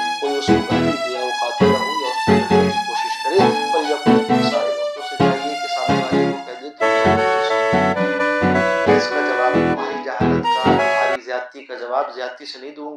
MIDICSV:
0, 0, Header, 1, 5, 480
1, 0, Start_track
1, 0, Key_signature, 3, "minor"
1, 0, Tempo, 449775
1, 1720, Time_signature, 4, 2, 24, 8
1, 5067, Tempo, 458015
1, 9387, Tempo, 448766
1, 11832, End_track
2, 0, Start_track
2, 0, Title_t, "Violin section"
2, 0, Program_c, 0, 48
2, 0, Note_on_c, 0, 80, 93
2, 240, Note_off_c, 0, 80, 0
2, 278, Note_on_c, 0, 78, 81
2, 762, Note_off_c, 0, 78, 0
2, 773, Note_on_c, 0, 76, 89
2, 1247, Note_off_c, 0, 76, 0
2, 1250, Note_on_c, 0, 80, 92
2, 1692, Note_off_c, 0, 80, 0
2, 1713, Note_on_c, 0, 83, 104
2, 2162, Note_off_c, 0, 83, 0
2, 2195, Note_on_c, 0, 81, 96
2, 2667, Note_on_c, 0, 80, 95
2, 2674, Note_off_c, 0, 81, 0
2, 3147, Note_on_c, 0, 81, 96
2, 3148, Note_off_c, 0, 80, 0
2, 3626, Note_off_c, 0, 81, 0
2, 3628, Note_on_c, 0, 80, 100
2, 4106, Note_off_c, 0, 80, 0
2, 4107, Note_on_c, 0, 78, 85
2, 4585, Note_off_c, 0, 78, 0
2, 4592, Note_on_c, 0, 76, 92
2, 4811, Note_off_c, 0, 76, 0
2, 4832, Note_on_c, 0, 74, 85
2, 5308, Note_off_c, 0, 74, 0
2, 5313, Note_on_c, 0, 78, 80
2, 5531, Note_off_c, 0, 78, 0
2, 5555, Note_on_c, 0, 77, 90
2, 6996, Note_off_c, 0, 77, 0
2, 7230, Note_on_c, 0, 64, 79
2, 7568, Note_off_c, 0, 64, 0
2, 7588, Note_on_c, 0, 66, 68
2, 7925, Note_off_c, 0, 66, 0
2, 7947, Note_on_c, 0, 64, 68
2, 8394, Note_off_c, 0, 64, 0
2, 8427, Note_on_c, 0, 62, 66
2, 8650, Note_off_c, 0, 62, 0
2, 8670, Note_on_c, 0, 62, 69
2, 9003, Note_off_c, 0, 62, 0
2, 9029, Note_on_c, 0, 64, 66
2, 9360, Note_off_c, 0, 64, 0
2, 9392, Note_on_c, 0, 66, 69
2, 9499, Note_off_c, 0, 66, 0
2, 9631, Note_on_c, 0, 62, 58
2, 10307, Note_off_c, 0, 62, 0
2, 11075, Note_on_c, 0, 70, 82
2, 11324, Note_off_c, 0, 70, 0
2, 11337, Note_on_c, 0, 70, 56
2, 11413, Note_off_c, 0, 70, 0
2, 11427, Note_on_c, 0, 68, 80
2, 11760, Note_off_c, 0, 68, 0
2, 11782, Note_on_c, 0, 66, 72
2, 11832, Note_off_c, 0, 66, 0
2, 11832, End_track
3, 0, Start_track
3, 0, Title_t, "Bandoneon"
3, 0, Program_c, 1, 23
3, 7225, Note_on_c, 1, 76, 94
3, 7235, Note_on_c, 1, 69, 62
3, 7238, Note_on_c, 1, 73, 62
3, 7565, Note_off_c, 1, 76, 0
3, 7591, Note_off_c, 1, 73, 0
3, 7593, Note_off_c, 1, 69, 0
3, 7598, Note_on_c, 1, 78, 87
3, 7607, Note_on_c, 1, 73, 66
3, 7608, Note_on_c, 1, 69, 62
3, 7928, Note_off_c, 1, 73, 0
3, 7931, Note_off_c, 1, 78, 0
3, 7933, Note_off_c, 1, 69, 0
3, 7944, Note_on_c, 1, 73, 58
3, 7946, Note_on_c, 1, 76, 83
3, 7948, Note_on_c, 1, 69, 54
3, 8392, Note_off_c, 1, 73, 0
3, 8394, Note_off_c, 1, 76, 0
3, 8395, Note_off_c, 1, 69, 0
3, 8430, Note_on_c, 1, 71, 55
3, 8431, Note_on_c, 1, 74, 70
3, 8653, Note_off_c, 1, 74, 0
3, 8663, Note_off_c, 1, 71, 0
3, 8673, Note_on_c, 1, 74, 80
3, 8679, Note_on_c, 1, 71, 56
3, 9004, Note_off_c, 1, 74, 0
3, 9026, Note_off_c, 1, 71, 0
3, 9042, Note_on_c, 1, 71, 57
3, 9042, Note_on_c, 1, 73, 59
3, 9042, Note_on_c, 1, 76, 84
3, 9367, Note_off_c, 1, 71, 0
3, 9367, Note_off_c, 1, 73, 0
3, 9367, Note_off_c, 1, 76, 0
3, 9393, Note_on_c, 1, 71, 59
3, 9396, Note_on_c, 1, 74, 61
3, 9398, Note_on_c, 1, 78, 81
3, 9503, Note_off_c, 1, 78, 0
3, 9615, Note_off_c, 1, 71, 0
3, 9629, Note_off_c, 1, 74, 0
3, 9631, Note_on_c, 1, 71, 50
3, 9634, Note_on_c, 1, 66, 51
3, 9645, Note_on_c, 1, 74, 71
3, 10307, Note_off_c, 1, 71, 0
3, 10308, Note_off_c, 1, 66, 0
3, 10314, Note_off_c, 1, 74, 0
3, 11066, Note_on_c, 1, 82, 97
3, 11332, Note_off_c, 1, 82, 0
3, 11357, Note_on_c, 1, 82, 65
3, 11428, Note_off_c, 1, 82, 0
3, 11431, Note_on_c, 1, 80, 90
3, 11432, Note_on_c, 1, 76, 70
3, 11436, Note_on_c, 1, 73, 70
3, 11763, Note_off_c, 1, 80, 0
3, 11795, Note_on_c, 1, 78, 82
3, 11832, Note_off_c, 1, 73, 0
3, 11832, Note_off_c, 1, 76, 0
3, 11832, Note_off_c, 1, 78, 0
3, 11832, End_track
4, 0, Start_track
4, 0, Title_t, "String section"
4, 0, Program_c, 2, 48
4, 517, Note_on_c, 2, 59, 68
4, 519, Note_on_c, 2, 64, 66
4, 520, Note_on_c, 2, 68, 69
4, 721, Note_off_c, 2, 59, 0
4, 722, Note_off_c, 2, 64, 0
4, 722, Note_off_c, 2, 68, 0
4, 753, Note_on_c, 2, 59, 45
4, 753, Note_on_c, 2, 64, 42
4, 758, Note_on_c, 2, 68, 54
4, 958, Note_off_c, 2, 59, 0
4, 959, Note_off_c, 2, 64, 0
4, 961, Note_off_c, 2, 68, 0
4, 1715, Note_on_c, 2, 57, 73
4, 1719, Note_on_c, 2, 66, 67
4, 1719, Note_on_c, 2, 68, 77
4, 1919, Note_off_c, 2, 57, 0
4, 1921, Note_off_c, 2, 66, 0
4, 1921, Note_off_c, 2, 68, 0
4, 2437, Note_on_c, 2, 57, 73
4, 2438, Note_on_c, 2, 66, 67
4, 2443, Note_on_c, 2, 68, 82
4, 2638, Note_off_c, 2, 57, 0
4, 2638, Note_off_c, 2, 66, 0
4, 2641, Note_off_c, 2, 68, 0
4, 2669, Note_on_c, 2, 66, 46
4, 2670, Note_on_c, 2, 57, 52
4, 2671, Note_on_c, 2, 68, 54
4, 2873, Note_off_c, 2, 57, 0
4, 2873, Note_off_c, 2, 66, 0
4, 2874, Note_off_c, 2, 68, 0
4, 3627, Note_on_c, 2, 59, 79
4, 3627, Note_on_c, 2, 69, 84
4, 3628, Note_on_c, 2, 62, 68
4, 3828, Note_off_c, 2, 59, 0
4, 3828, Note_off_c, 2, 69, 0
4, 3829, Note_off_c, 2, 62, 0
4, 4350, Note_on_c, 2, 59, 73
4, 4350, Note_on_c, 2, 62, 66
4, 4355, Note_on_c, 2, 69, 80
4, 4549, Note_off_c, 2, 59, 0
4, 4549, Note_off_c, 2, 62, 0
4, 4551, Note_off_c, 2, 69, 0
4, 4585, Note_on_c, 2, 59, 49
4, 4590, Note_on_c, 2, 62, 45
4, 4590, Note_on_c, 2, 69, 58
4, 4786, Note_off_c, 2, 59, 0
4, 4788, Note_off_c, 2, 62, 0
4, 4788, Note_off_c, 2, 69, 0
4, 5539, Note_on_c, 2, 61, 74
4, 5543, Note_on_c, 2, 65, 69
4, 5547, Note_on_c, 2, 68, 77
4, 5741, Note_off_c, 2, 61, 0
4, 5743, Note_off_c, 2, 65, 0
4, 5745, Note_off_c, 2, 68, 0
4, 6255, Note_on_c, 2, 61, 65
4, 6258, Note_on_c, 2, 65, 66
4, 6263, Note_on_c, 2, 68, 81
4, 6461, Note_off_c, 2, 61, 0
4, 6462, Note_off_c, 2, 65, 0
4, 6465, Note_off_c, 2, 68, 0
4, 6499, Note_on_c, 2, 61, 50
4, 6502, Note_on_c, 2, 65, 43
4, 6506, Note_on_c, 2, 68, 51
4, 6704, Note_off_c, 2, 61, 0
4, 6706, Note_off_c, 2, 65, 0
4, 6708, Note_off_c, 2, 68, 0
4, 7475, Note_on_c, 2, 64, 66
4, 7476, Note_on_c, 2, 66, 60
4, 7480, Note_on_c, 2, 69, 72
4, 7677, Note_off_c, 2, 64, 0
4, 7677, Note_off_c, 2, 66, 0
4, 7679, Note_off_c, 2, 69, 0
4, 8191, Note_on_c, 2, 64, 39
4, 8194, Note_on_c, 2, 66, 39
4, 8197, Note_on_c, 2, 69, 45
4, 8392, Note_off_c, 2, 64, 0
4, 8394, Note_off_c, 2, 66, 0
4, 8395, Note_off_c, 2, 69, 0
4, 8430, Note_on_c, 2, 54, 72
4, 8430, Note_on_c, 2, 61, 62
4, 8433, Note_on_c, 2, 62, 65
4, 8433, Note_on_c, 2, 71, 78
4, 8630, Note_off_c, 2, 54, 0
4, 8631, Note_off_c, 2, 61, 0
4, 8632, Note_off_c, 2, 62, 0
4, 8632, Note_off_c, 2, 71, 0
4, 8911, Note_on_c, 2, 62, 41
4, 8912, Note_on_c, 2, 54, 43
4, 8912, Note_on_c, 2, 61, 39
4, 8916, Note_on_c, 2, 71, 46
4, 9110, Note_off_c, 2, 61, 0
4, 9110, Note_off_c, 2, 62, 0
4, 9111, Note_off_c, 2, 54, 0
4, 9112, Note_off_c, 2, 71, 0
4, 9384, Note_on_c, 2, 59, 65
4, 9385, Note_on_c, 2, 66, 63
4, 9388, Note_on_c, 2, 68, 76
4, 9587, Note_off_c, 2, 59, 0
4, 9587, Note_off_c, 2, 66, 0
4, 9589, Note_off_c, 2, 68, 0
4, 10107, Note_on_c, 2, 59, 44
4, 10110, Note_on_c, 2, 66, 40
4, 10110, Note_on_c, 2, 68, 48
4, 10309, Note_off_c, 2, 59, 0
4, 10310, Note_off_c, 2, 66, 0
4, 10310, Note_off_c, 2, 68, 0
4, 10343, Note_on_c, 2, 59, 69
4, 10346, Note_on_c, 2, 64, 67
4, 10346, Note_on_c, 2, 68, 77
4, 10547, Note_off_c, 2, 59, 0
4, 10549, Note_off_c, 2, 64, 0
4, 10549, Note_off_c, 2, 68, 0
4, 10826, Note_on_c, 2, 59, 49
4, 10827, Note_on_c, 2, 64, 45
4, 10832, Note_on_c, 2, 68, 52
4, 11029, Note_off_c, 2, 59, 0
4, 11029, Note_off_c, 2, 64, 0
4, 11031, Note_off_c, 2, 68, 0
4, 11300, Note_on_c, 2, 58, 77
4, 11304, Note_on_c, 2, 64, 67
4, 11304, Note_on_c, 2, 66, 83
4, 11504, Note_off_c, 2, 58, 0
4, 11506, Note_off_c, 2, 64, 0
4, 11506, Note_off_c, 2, 66, 0
4, 11832, End_track
5, 0, Start_track
5, 0, Title_t, "Nylon-string guitar"
5, 0, Program_c, 3, 24
5, 507, Note_on_c, 3, 40, 80
5, 509, Note_on_c, 3, 47, 75
5, 515, Note_on_c, 3, 56, 80
5, 517, Note_on_c, 3, 52, 78
5, 520, Note_on_c, 3, 59, 85
5, 520, Note_on_c, 3, 64, 88
5, 609, Note_off_c, 3, 40, 0
5, 609, Note_off_c, 3, 47, 0
5, 612, Note_off_c, 3, 56, 0
5, 614, Note_off_c, 3, 52, 0
5, 615, Note_off_c, 3, 59, 0
5, 615, Note_off_c, 3, 64, 0
5, 745, Note_on_c, 3, 40, 64
5, 754, Note_on_c, 3, 47, 61
5, 756, Note_on_c, 3, 52, 65
5, 759, Note_on_c, 3, 56, 64
5, 763, Note_on_c, 3, 59, 69
5, 763, Note_on_c, 3, 64, 76
5, 932, Note_off_c, 3, 40, 0
5, 937, Note_off_c, 3, 47, 0
5, 938, Note_off_c, 3, 52, 0
5, 939, Note_off_c, 3, 56, 0
5, 941, Note_off_c, 3, 64, 0
5, 942, Note_off_c, 3, 59, 0
5, 1709, Note_on_c, 3, 49, 75
5, 1711, Note_on_c, 3, 42, 76
5, 1713, Note_on_c, 3, 54, 76
5, 1719, Note_on_c, 3, 57, 73
5, 1720, Note_on_c, 3, 68, 87
5, 1721, Note_on_c, 3, 61, 80
5, 1810, Note_off_c, 3, 49, 0
5, 1811, Note_off_c, 3, 42, 0
5, 1812, Note_off_c, 3, 54, 0
5, 1815, Note_off_c, 3, 57, 0
5, 1816, Note_off_c, 3, 61, 0
5, 1816, Note_off_c, 3, 68, 0
5, 2423, Note_on_c, 3, 42, 72
5, 2428, Note_on_c, 3, 49, 85
5, 2429, Note_on_c, 3, 54, 89
5, 2432, Note_on_c, 3, 57, 78
5, 2433, Note_on_c, 3, 61, 79
5, 2439, Note_on_c, 3, 68, 85
5, 2525, Note_off_c, 3, 42, 0
5, 2527, Note_off_c, 3, 49, 0
5, 2528, Note_off_c, 3, 54, 0
5, 2529, Note_off_c, 3, 57, 0
5, 2530, Note_off_c, 3, 61, 0
5, 2533, Note_off_c, 3, 68, 0
5, 2666, Note_on_c, 3, 42, 65
5, 2668, Note_on_c, 3, 49, 64
5, 2673, Note_on_c, 3, 54, 74
5, 2678, Note_on_c, 3, 57, 69
5, 2679, Note_on_c, 3, 61, 68
5, 2683, Note_on_c, 3, 68, 70
5, 2850, Note_off_c, 3, 42, 0
5, 2850, Note_off_c, 3, 49, 0
5, 2853, Note_off_c, 3, 54, 0
5, 2855, Note_off_c, 3, 57, 0
5, 2856, Note_off_c, 3, 61, 0
5, 2858, Note_off_c, 3, 68, 0
5, 3613, Note_on_c, 3, 47, 80
5, 3621, Note_on_c, 3, 50, 86
5, 3622, Note_on_c, 3, 57, 82
5, 3627, Note_on_c, 3, 59, 89
5, 3629, Note_on_c, 3, 66, 85
5, 3716, Note_off_c, 3, 47, 0
5, 3719, Note_off_c, 3, 50, 0
5, 3720, Note_off_c, 3, 57, 0
5, 3723, Note_off_c, 3, 59, 0
5, 3724, Note_off_c, 3, 66, 0
5, 4330, Note_on_c, 3, 47, 90
5, 4334, Note_on_c, 3, 50, 90
5, 4337, Note_on_c, 3, 57, 87
5, 4339, Note_on_c, 3, 59, 83
5, 4343, Note_on_c, 3, 66, 89
5, 4433, Note_off_c, 3, 47, 0
5, 4435, Note_off_c, 3, 50, 0
5, 4436, Note_off_c, 3, 57, 0
5, 4437, Note_off_c, 3, 59, 0
5, 4439, Note_off_c, 3, 66, 0
5, 4573, Note_on_c, 3, 47, 68
5, 4579, Note_on_c, 3, 50, 70
5, 4583, Note_on_c, 3, 57, 74
5, 4586, Note_on_c, 3, 59, 78
5, 4588, Note_on_c, 3, 66, 76
5, 4758, Note_off_c, 3, 47, 0
5, 4761, Note_off_c, 3, 50, 0
5, 4763, Note_off_c, 3, 57, 0
5, 4765, Note_off_c, 3, 59, 0
5, 4765, Note_off_c, 3, 66, 0
5, 5535, Note_on_c, 3, 49, 72
5, 5538, Note_on_c, 3, 53, 83
5, 5543, Note_on_c, 3, 56, 85
5, 5543, Note_on_c, 3, 61, 89
5, 5545, Note_on_c, 3, 65, 94
5, 5633, Note_off_c, 3, 49, 0
5, 5635, Note_off_c, 3, 53, 0
5, 5637, Note_off_c, 3, 56, 0
5, 5637, Note_off_c, 3, 61, 0
5, 5638, Note_off_c, 3, 65, 0
5, 6261, Note_on_c, 3, 49, 81
5, 6261, Note_on_c, 3, 53, 81
5, 6267, Note_on_c, 3, 56, 76
5, 6272, Note_on_c, 3, 61, 87
5, 6274, Note_on_c, 3, 65, 81
5, 6356, Note_off_c, 3, 49, 0
5, 6356, Note_off_c, 3, 53, 0
5, 6359, Note_off_c, 3, 56, 0
5, 6362, Note_off_c, 3, 61, 0
5, 6363, Note_off_c, 3, 65, 0
5, 6499, Note_on_c, 3, 49, 64
5, 6504, Note_on_c, 3, 53, 65
5, 6510, Note_on_c, 3, 61, 65
5, 6511, Note_on_c, 3, 56, 63
5, 6516, Note_on_c, 3, 65, 71
5, 6682, Note_off_c, 3, 49, 0
5, 6685, Note_off_c, 3, 53, 0
5, 6688, Note_off_c, 3, 56, 0
5, 6688, Note_off_c, 3, 61, 0
5, 6691, Note_off_c, 3, 65, 0
5, 7473, Note_on_c, 3, 49, 71
5, 7475, Note_on_c, 3, 42, 66
5, 7478, Note_on_c, 3, 52, 67
5, 7478, Note_on_c, 3, 57, 76
5, 7483, Note_on_c, 3, 61, 77
5, 7487, Note_on_c, 3, 66, 76
5, 7569, Note_off_c, 3, 49, 0
5, 7570, Note_off_c, 3, 42, 0
5, 7572, Note_off_c, 3, 52, 0
5, 7572, Note_off_c, 3, 57, 0
5, 7574, Note_off_c, 3, 61, 0
5, 7576, Note_off_c, 3, 66, 0
5, 8185, Note_on_c, 3, 42, 57
5, 8186, Note_on_c, 3, 50, 60
5, 8187, Note_on_c, 3, 54, 65
5, 8194, Note_on_c, 3, 59, 62
5, 8195, Note_on_c, 3, 61, 61
5, 8200, Note_on_c, 3, 66, 65
5, 8368, Note_off_c, 3, 42, 0
5, 8368, Note_off_c, 3, 50, 0
5, 8369, Note_off_c, 3, 54, 0
5, 8372, Note_off_c, 3, 59, 0
5, 8372, Note_off_c, 3, 61, 0
5, 8375, Note_off_c, 3, 66, 0
5, 8905, Note_on_c, 3, 42, 58
5, 8908, Note_on_c, 3, 50, 63
5, 8912, Note_on_c, 3, 54, 67
5, 8914, Note_on_c, 3, 59, 67
5, 8920, Note_on_c, 3, 66, 70
5, 8921, Note_on_c, 3, 61, 67
5, 9085, Note_off_c, 3, 42, 0
5, 9087, Note_off_c, 3, 50, 0
5, 9089, Note_off_c, 3, 54, 0
5, 9090, Note_off_c, 3, 59, 0
5, 9093, Note_off_c, 3, 61, 0
5, 9093, Note_off_c, 3, 66, 0
5, 9379, Note_on_c, 3, 44, 74
5, 9380, Note_on_c, 3, 50, 71
5, 9385, Note_on_c, 3, 54, 81
5, 9388, Note_on_c, 3, 59, 83
5, 9392, Note_on_c, 3, 66, 82
5, 9393, Note_on_c, 3, 68, 84
5, 9478, Note_off_c, 3, 44, 0
5, 9478, Note_off_c, 3, 50, 0
5, 9480, Note_off_c, 3, 54, 0
5, 9482, Note_off_c, 3, 59, 0
5, 9484, Note_off_c, 3, 66, 0
5, 9485, Note_off_c, 3, 68, 0
5, 10097, Note_on_c, 3, 40, 60
5, 10100, Note_on_c, 3, 47, 58
5, 10105, Note_on_c, 3, 52, 65
5, 10108, Note_on_c, 3, 56, 67
5, 10109, Note_on_c, 3, 59, 63
5, 10112, Note_on_c, 3, 64, 65
5, 10282, Note_off_c, 3, 40, 0
5, 10283, Note_off_c, 3, 47, 0
5, 10286, Note_off_c, 3, 52, 0
5, 10287, Note_off_c, 3, 56, 0
5, 10288, Note_off_c, 3, 59, 0
5, 10289, Note_off_c, 3, 64, 0
5, 10807, Note_on_c, 3, 40, 62
5, 10812, Note_on_c, 3, 47, 67
5, 10815, Note_on_c, 3, 52, 65
5, 10816, Note_on_c, 3, 56, 66
5, 10822, Note_on_c, 3, 59, 66
5, 10825, Note_on_c, 3, 64, 74
5, 10997, Note_off_c, 3, 40, 0
5, 10999, Note_off_c, 3, 47, 0
5, 11001, Note_off_c, 3, 52, 0
5, 11001, Note_off_c, 3, 56, 0
5, 11004, Note_off_c, 3, 59, 0
5, 11006, Note_off_c, 3, 64, 0
5, 11290, Note_on_c, 3, 42, 77
5, 11294, Note_on_c, 3, 49, 74
5, 11296, Note_on_c, 3, 52, 76
5, 11299, Note_on_c, 3, 58, 84
5, 11302, Note_on_c, 3, 61, 81
5, 11307, Note_on_c, 3, 66, 85
5, 11393, Note_off_c, 3, 42, 0
5, 11395, Note_off_c, 3, 49, 0
5, 11396, Note_off_c, 3, 52, 0
5, 11397, Note_off_c, 3, 58, 0
5, 11399, Note_off_c, 3, 61, 0
5, 11402, Note_off_c, 3, 66, 0
5, 11832, End_track
0, 0, End_of_file